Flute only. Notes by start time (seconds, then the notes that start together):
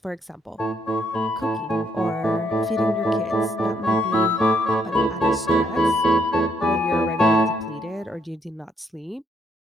0.59 A5
0.86 C#6
1.15 B5
1.42 A5
1.69 G#5
1.97 F#5
2.24 E5
3.86 C#6
4.13 E6
4.40 D6
4.68 C#6
4.95 B5
5.22 A5
5.48 C#6
5.75 B5
6.33 A5
6.61 G#5
7.19 A5